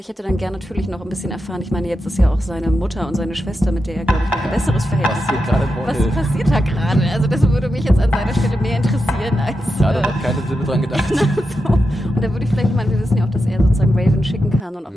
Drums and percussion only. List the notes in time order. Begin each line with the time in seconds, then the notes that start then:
0.29 taiko, taiko high
0.77 taiko, taiko high
1.13 taiko high
1.25 taiko high
1.49 taiko high
1.60 taiko high
1.71 taiko, taiko high
2.07 taiko high
2.19 taiko, taiko high
2.66 taiko, taiko high
3.02 taiko high
3.14 taiko high
3.38 taiko high
3.50 taiko high
3.61 taiko, taiko high
3.97 taiko high
4.08 taiko rim, taiko, taiko high
4.32 taiko rim
4.45 taiko high
4.57 taiko, taiko high
4.68 taiko low-mid, taiko mid
4.92 taiko low-mid, taiko mid, taiko high
5.04 taiko rim, taiko high
5.29 taiko rim, taiko high
5.40 taiko high
5.52 taiko, taiko low-mid, taiko mid, taiko high
5.88 taiko high
6.00 taiko, taiko low-mid, taiko mid, taiko high
6.11 taiko low-mid, taiko mid
6.24 taiko low-mid, taiko mid
6.35 taiko high
6.47 taiko, taiko low-mid, taiko mid, taiko high
6.59 taiko low-mid, taiko mid
6.71 taiko low-mid, taiko mid
6.83 taiko low-mid, taiko mid, taiko high
6.95 taiko low-mid, taiko mid, taiko high
7.19 taiko low-mid, taiko mid, taiko high
7.31 taiko high
7.42 taiko, taiko low-mid, taiko mid, taiko high
7.78 taiko high
7.90 taiko, taiko low-mid, taiko high
8.14 taiko rim, taiko high
8.25 taiko high
8.37 taiko low-mid, taiko high
8.61 taiko low-mid, taiko high
8.73 taiko low-mid, taiko high
8.84 taiko low-mid, taiko high
9.08 taiko rim, taiko, taiko high
9.32 taiko low-mid, taiko high
9.68 taiko high
9.80 taiko, taiko mid, taiko high
10.04 taiko rim, taiko high
10.16 taiko high
10.28 taiko mid, taiko high
10.52 taiko mid
10.63 taiko mid, taiko high
10.74 taiko mid, taiko high
10.98 taiko rim, taiko, taiko high
11.22 taiko mid, taiko high
11.57 taiko high
11.69 taiko, taiko low-mid, taiko high
11.93 taiko high
12.05 taiko low-mid, taiko high
12.16 taiko low-mid, taiko high
12.28 taiko low-mid
12.40 taiko low-mid, taiko high
12.52 taiko low-mid, taiko high
12.63 taiko low-mid, taiko high
12.75 taiko low-mid
12.87 taiko, taiko low-mid, taiko high
13.10 taiko low-mid, taiko high
13.35 taiko low-mid, taiko high
13.48 taiko high
13.59 taiko, taiko low-mid, taiko mid, taiko high
13.71 taiko low-mid, taiko mid
13.82 taiko low-mid, taiko mid, taiko high
13.95 taiko high
14.05 taiko, taiko low-mid, taiko mid, taiko high
14.30 taiko high
14.42 taiko low-mid, taiko mid, taiko high
14.53 taiko low-mid, taiko mid, taiko high